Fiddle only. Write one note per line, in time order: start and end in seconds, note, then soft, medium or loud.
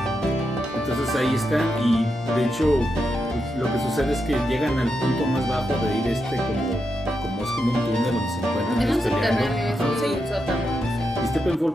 0.06 0.24 G5 medium
0.22 0.41 E5 medium
0.39 1.59 D5 medium
1.60 1.96 D5 medium
1.94 2.46 F5 medium
2.45 2.63 A5 loud
2.62 2.79 A#5 loud
2.80 2.95 A5 loud
2.97 3.16 A#5 loud
3.14 3.33 G5 medium
3.31 3.65 F5 medium
3.65 3.97 G5 medium
4.00 4.31 F5 loud
4.34 4.70 A5 loud
4.68 4.85 C6 loud
4.86 5.21 A#5 loud
5.20 5.39 A5 loud
5.37 5.70 G5 loud
5.71 6.07 G5 loud
6.05 6.22 E5 loud
6.22 6.53 G5 loud
6.56 6.74 F5 medium
6.73 7.06 E5 loud
7.07 7.38 G5 medium
7.41 7.59 D6 loud
7.58 7.92 C6 loud
7.93 8.08 A#5 loud
8.10 8.41 A#5 loud
8.44 8.80 A#5 medium
8.78 8.95 F5 loud
8.96 9.27 A5 loud
9.30 9.45 G5 loud
9.46 9.77 F5 loud
9.81 10.12 D5 medium
10.14 10.62 E5 medium
10.65 10.81 G5 medium
10.83 10.98 A5 loud
10.99 11.36 G5 loud
11.34 11.50 E5 medium
11.50 11.55 D5 medium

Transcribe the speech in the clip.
Entonces ahí están y de hecho pues, lo que sucede es que llegan al punto más bajo de ir este como como es como un túnel donde se encuentran Es peleando. es un Sí. sótano, no sé. Y Steppenwolf